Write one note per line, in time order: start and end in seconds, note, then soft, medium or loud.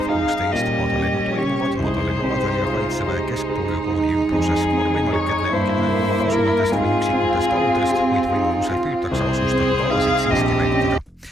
0.00 0.49 G#2 soft
0.00 0.54 G#3 soft
0.00 0.35 C4 soft
0.00 0.49 D#4 soft
0.00 0.56 D#4 soft
0.08 0.49 D#4 soft
0.08 0.49 G#4 soft
0.08 0.53 F5 medium
0.52 1.76 A#2 soft
0.52 1.79 G3 soft
0.52 1.81 C#4 soft
0.52 1.77 G4 soft
0.52 1.39 D#5 soft
0.96 1.36 C#4 soft
1.38 1.76 C#4 soft
1.38 1.76 G4 soft
1.38 1.79 C#5 soft
1.79 4.27 C2 soft
1.79 5.49 G#3 soft
1.79 5.51 D#4 soft
1.79 2.25 G#4 soft
1.79 3.87 C5 medium
2.21 2.90 C4 soft
2.21 2.64 G4 soft
2.65 3.08 F4 soft
2.65 3.32 G#4 soft
3.07 5.54 D#4 medium
3.07 3.49 G4 soft
3.50 4.16 G#4 soft
3.91 4.32 D#4 soft
4.31 5.49 F2 soft
4.31 5.14 G#4 medium
4.72 5.36 C4 soft
5.12 5.48 D#4 soft
5.12 5.49 G#4 soft
5.12 5.55 C#5 medium
5.52 6.69 G2 soft
5.52 6.73 A#3 soft
5.52 6.73 E4 soft
5.52 6.71 E4 medium
5.52 6.30 C5 soft
5.92 6.56 A#3 soft
6.31 6.68 E4 soft
6.31 6.73 A#4 medium
6.31 6.68 A#4 soft
6.71 9.07 G#2 soft
6.71 9.11 C4 soft
6.71 9.11 F4 soft
6.71 7.93 F4 medium
6.71 8.71 G#4 medium
7.13 7.76 C4 soft
7.53 8.16 G#4 soft
7.91 8.33 C4 soft
7.91 8.31 G4 soft
8.31 8.73 D#4 soft
8.31 8.96 G#4 soft
8.71 9.11 F4 soft
8.71 9.12 F4 soft
9.11 10.27 C2 soft
9.11 10.98 C4 soft
9.11 10.33 G#4 soft
9.11 10.33 G#4 medium
9.11 9.91 C5 medium
9.52 10.15 C4 soft
9.90 10.27 D#4 soft
9.90 10.27 G#4 soft
9.90 10.32 F5 medium
10.30 10.98 A#1 soft
10.30 10.98 G4 soft
10.30 10.98 G4 medium
10.30 10.98 D#5 medium
10.72 10.98 C#4 soft